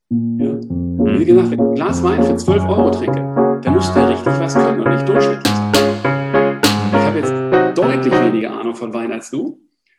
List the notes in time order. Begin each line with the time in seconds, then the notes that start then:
0.11 A#2
0.39 A#3 C#4 F4 G#4
0.70 F2
0.99 A#3 C#4 F4 G#4
1.29 A#2
1.58 A#3 C#4 F4 G#4
1.89 F2
2.17 A#3 C#4 F4 G#4
2.48 F#2
2.77 A#3 C#4 F#4 G#4
3.08 C#3
3.36 A#3 C#4 F#4 G#4
3.67 F#2
3.96 A#3 C#4 F#4 G#4
4.26 C#3
4.55 A#3 C#4 F#4 G#4
4.86 C#3
5.14 G#3 C#4 F4 G#4
5.45 G#2, snare
5.74 G#3 C#4 F4 G#4, cross-stick, snare
6.04 C#3
6.33 G#3 C#4 F4 G#4
6.63 G#2, cross-stick, snare
6.92 G#3 C#4 F4 A#4
7.23 C3
7.52 F#3 C4 D#4 F#4
7.82 C3
8.11 F#3 C4 D#4 F#4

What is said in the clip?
Ja? Hm. Wie gesagt, wenn ich ein Glas Wein für 12 Euro trinke, dann muss der richtig was können und nicht durchschnittlich sein. Hm. Ich habe jetzt deutlich weniger Ahnung von Wein als du.